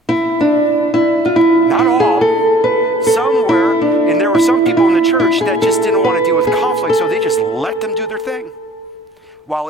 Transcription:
nylon-string guitar
0.09 E4
0.41 D4
0.94 E4
1.26 F4
1.36 E4
1.79 E4
2.00 G#4
2.21 A4
2.64 B4
3.07 A4
3.49 E4
3.81 D4
4.35 E4
4.66 F4
4.77 E4
5.20 E4
5.41 G#4
5.62 A4
6.04 B4
6.47 G#4
6.90 A4

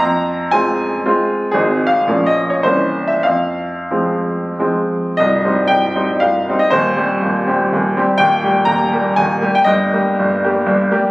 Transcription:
grand piano
0.00 F2 A#5
0.51 G#3 C4 F4 G#5
1.05 G#3 C4 F4
1.51 G#1 G#3 C4 D#4 G#4
1.87 F5
2.07 A#1 F3 A#3 C#4
2.26 D#5
2.50 C#5
2.63 C2 E3 A#3 C#4 C5
3.08 E5
3.23 F2 F5
3.91 F3 G#3 C4
4.59 F3 G#3 C4
5.17 C1 C2 D#5
5.44 G3 C4 D#4
5.67 C1 C2 G5
5.95 G3 C4 D#4
6.20 C1 C2 F5
6.49 G3 C4 D#4
6.59 D#5
6.70 D#1 D#2 C5
6.95 G3 C4 G4
7.22 D#1 D#2
7.47 G3 C4 G4
7.72 D#1 D#2
7.97 G3 C4 G4
8.18 D#1 D#2 G5
8.43 G3 A#3 G4
8.65 D#1 D#2 A#5
8.92 G3 A#3 G4
9.16 D#1 D#2 G#5
9.41 G3 A#3 G4
9.55 G5
9.64 G1 G2 D#5
9.93 G3 A#3 G4
10.19 G1 G2
10.44 G3 A#3 G4
10.66 G1 G2
10.91 G3 A#3 G4

